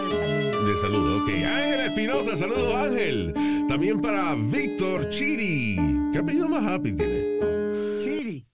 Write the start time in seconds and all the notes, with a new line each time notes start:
Already playing: G#3 D4 G#4 D5
0.10 E2 G#3 E5
0.52 D5
0.91 D4 D5
1.32 E3 E5
2.13 G#4
2.55 E2 G#3
3.36 D4
3.75 E3
4.56 G#4
4.96 E2 G#3
5.78 D4
6.18 E3
7.00 G#4
7.40 E2 G#3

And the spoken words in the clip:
de saludos. de saludos. Ok. Ángela Espinosa. Saludos, Ángel. También para Víctor Chiri. ¿Qué apellido más happy tiene? Chiri.